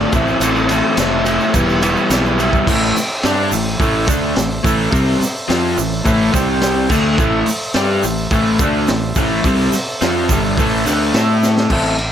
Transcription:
Already playing: overdriven electric guitar D3 A3 D4 F4, transistor combo organ D5 F5
0.11 fingered electric bass A1, overdriven electric guitar A2 E3 A3 C4, transistor combo organ A4 C5, kick, ride, shaker
0.15 overdriven electric guitar E4, transistor combo organ E5
0.28 shaker
0.40 fingered electric bass A1, overdriven electric guitar A2 E3 A3 C4, ride, shaker
0.45 overdriven electric guitar E4
0.56 shaker
0.69 overdriven electric guitar A2 E3 A3 C4 E4, ride, shaker
0.97 fingered electric bass F1, overdriven electric guitar A2 E3 A3 C4 E4, snare, ride, shaker
1.25 overdriven electric guitar A2 E3 A3 C4 E4, ride, shaker
1.40 shaker
1.53 fingered electric bass E1, overdriven electric guitar E3 G3 B3 E4, transistor combo organ G4 B4 E5, kick, ride, shaker
1.69 shaker
1.82 overdriven electric guitar E3 G3 B3 E4, ride, shaker
1.97 shaker
2.10 fingered electric bass B1, overdriven electric guitar E3 G3 B3 E4, snare, ride, shaker
2.25 shaker
2.39 overdriven electric guitar E3 G3 B3 E4, ride, shaker
2.53 kick, shaker
2.67 fingered electric bass A1, overdriven electric guitar A2 E3 A3, transistor combo organ A4 C5 E5, kick, crash, shaker
2.96 muted fingered electric bass stroke, muted overdriven electric guitar stroke, snare, open hi-hat, shaker
3.23 fingered electric bass G2, overdriven electric guitar G3 D4 G4, snare, open hi-hat, shaker
3.52 fingered electric bass A1, overdriven electric guitar A2 E3, open hi-hat, shaker
3.79 fingered electric bass A1, overdriven electric guitar A2 E3 A3, kick, open hi-hat, shaker
4.07 fingered electric bass D2, overdriven electric guitar D3 A3 D4, kick, open hi-hat, shaker
4.35 fingered electric bass A1, overdriven electric guitar A2 E3, snare, open hi-hat, shaker
4.63 fingered electric bass A1, overdriven electric guitar A2 E3 A3, kick, open hi-hat, shaker
4.91 fingered electric bass C2, overdriven electric guitar C3 G3 C4, kick, open hi-hat, shaker
5.20 muted overdriven electric guitar stroke, muted fingered electric bass stroke, snare, open hi-hat, shaker
5.36 shaker
5.48 fingered electric bass F2, overdriven electric guitar F3 C4 F4, snare, open hi-hat, shaker
5.77 fingered electric bass A1, overdriven electric guitar A2 E3, open hi-hat, shaker
5.92 shaker
6.05 fingered electric bass A1, overdriven electric guitar A2 E3 A3, kick, open hi-hat, shaker
6.32 fingered electric bass C2, overdriven electric guitar C3 G3 C4, transistor combo organ G4 C5 G5, kick, snare, open hi-hat, shaker
6.61 snare, open hi-hat, shaker
6.88 fingered electric bass D2, overdriven electric guitar D3 A3 D4, transistor combo organ A4 C5, kick, crash, shaker
6.93 transistor combo organ E5
7.18 fingered electric bass A1, overdriven electric guitar A2 E3 A3, kick, shaker
7.46 muted overdriven electric guitar stroke, muted fingered electric bass stroke, open hi-hat, shaker
7.63 shaker
7.73 fingered electric bass G2, overdriven electric guitar G3 D4 G4, snare, open hi-hat, shaker
8.02 fingered electric bass A1, overdriven electric guitar A2 E3, open hi-hat, shaker
8.18 shaker
8.30 fingered electric bass A1, overdriven electric guitar A2 E3 A3, kick, open hi-hat, shaker
8.59 fingered electric bass D2, overdriven electric guitar D3 A3, kick, open hi-hat, shaker
8.63 overdriven electric guitar D4
8.87 fingered electric bass A1, overdriven electric guitar A2 E3, snare, open hi-hat, shaker
9.15 fingered electric bass A1, overdriven electric guitar A2 E3 A3, kick, open hi-hat, shaker
9.44 fingered electric bass C2, overdriven electric guitar C3 G3 C4, kick, open hi-hat, shaker
9.72 muted fingered electric bass stroke, muted overdriven electric guitar stroke, snare, open hi-hat, shaker
9.88 shaker
10.01 fingered electric bass F2, overdriven electric guitar F3 C4 F4, snare, open hi-hat, shaker
10.29 fingered electric bass G1, overdriven electric guitar G2 D3 G3, kick, open hi-hat, shaker
10.44 shaker
10.57 fingered electric bass A1, overdriven electric guitar A2 E3 A3, kick, open hi-hat, shaker
10.85 fingered electric bass D2, overdriven electric guitar D3 A3 D4, snare, open hi-hat, shaker
11.02 shaker
11.14 fingered electric bass A2, overdriven electric guitar A3 E4 A4, snare, open hi-hat, shaker
11.43 snare, shaker
11.57 snare, shaker
11.69 fingered electric bass A1, overdriven electric guitar A2 E3 A3 C4, transistor combo organ A4 C5 E5, kick, crash
11.73 overdriven electric guitar E4 A4
11.98 ride

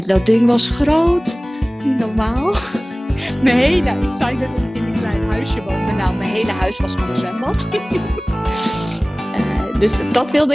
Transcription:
0.15 clean electric guitar B2, kick, closed hi-hat
0.34 clean electric guitar B3, closed hi-hat
0.52 clean electric guitar F#3, snare, closed hi-hat
0.71 clean electric guitar B3, kick, closed hi-hat
0.80 kick
0.88 clean electric guitar D4, kick, closed hi-hat
1.07 clean electric guitar F#4, kick, closed hi-hat
1.25 clean electric guitar D4, snare, closed hi-hat
1.43 clean electric guitar B3, closed hi-hat
1.62 clean electric guitar A2, kick, closed hi-hat
1.80 clean electric guitar A3, closed hi-hat
1.99 clean electric guitar F#3, snare, closed hi-hat
2.17 clean electric guitar A3, kick, closed hi-hat
2.27 kick
2.36 clean electric guitar C#4, kick, closed hi-hat
2.54 clean electric guitar F#4, kick, closed hi-hat
2.73 clean electric guitar C#4, snare, closed hi-hat
2.91 clean electric guitar A3, closed hi-hat
3.09 picked electric bass G1, clean electric guitar G2, kick, closed hi-hat
3.28 picked electric bass G1, clean electric guitar B3, closed hi-hat
3.46 picked electric bass E2, clean electric guitar G3, snare, closed hi-hat
3.65 picked electric bass G2, clean electric guitar B3, kick, closed hi-hat
3.75 kick
3.83 clean electric guitar D4, kick, closed hi-hat
4.02 clean electric guitar G4, kick, closed hi-hat
4.20 picked electric bass G#1, clean electric guitar D4, snare, closed hi-hat
4.38 clean electric guitar B3, closed hi-hat
4.56 picked electric bass A1, clean electric guitar A2, kick, closed hi-hat
4.75 picked electric bass A1, clean electric guitar A3, closed hi-hat
4.94 picked electric bass F#2, clean electric guitar E3, snare, closed hi-hat
5.13 picked electric bass A2, clean electric guitar A3, kick, closed hi-hat
5.23 kick
5.31 clean electric guitar C#4, kick, closed hi-hat
5.50 clean electric guitar A4, kick, closed hi-hat
5.69 picked electric bass A1, clean electric guitar C#4, overdriven electric guitar A4, kick
5.87 picked electric bass B1, clean electric guitar A3, overdriven electric guitar B4, floor tom
6.06 picked electric bass B1, kick, crash
6.24 clean electric guitar F#3 B3 D4 F#4, overdriven electric guitar B4, closed hi-hat
6.43 picked electric bass F#2, clean electric guitar F#3 B3 D4 F#4, snare, closed hi-hat
6.61 kick, closed hi-hat
6.80 picked electric bass F#2, overdriven electric guitar D5, kick, closed hi-hat
6.98 clean electric guitar F#3 B3 D4 F#4, overdriven electric guitar E5, kick, snare, closed hi-hat
7.08 picked electric bass B2
7.17 clean electric guitar F#3 B3 D4 F#4, snare, closed hi-hat
7.35 overdriven electric guitar D5, closed hi-hat
7.46 picked electric bass B1
7.53 picked electric bass A1, kick, closed hi-hat
7.59 overdriven electric guitar C#5
7.72 clean electric guitar F#3 A3 C#4 F#4, closed hi-hat
7.77 overdriven electric guitar B4
7.90 picked electric bass A1, clean electric guitar F#3 A3 C#4 F#4, snare, closed hi-hat
7.96 overdriven electric guitar C#5
8.09 kick, closed hi-hat
8.28 picked electric bass A1, kick, closed hi-hat
8.33 overdriven electric guitar A4
8.45 clean electric guitar F#3 A3 C#4 F#4, kick, closed hi-hat
8.64 clean electric guitar F#3 A3 C#4 F#4, snare, closed hi-hat
8.73 picked electric bass A1
8.83 closed hi-hat
9.02 picked electric bass G1, kick, closed hi-hat
9.06 overdriven electric guitar D5
9.19 clean electric guitar G3 B3 D4 G4, closed hi-hat
9.37 picked electric bass D2, clean electric guitar G3 B3 D4 G4, overdriven electric guitar D5, snare, closed hi-hat
9.57 overdriven electric guitar E5, kick, closed hi-hat
9.74 picked electric bass D2, overdriven electric guitar D5, kick, closed hi-hat
9.93 clean electric guitar G3 B3 D4 G4, kick, closed hi-hat
10.01 picked electric bass G2
10.10 clean electric guitar G3 B3 D4 G4, snare, closed hi-hat
10.29 overdriven electric guitar B4, closed hi-hat

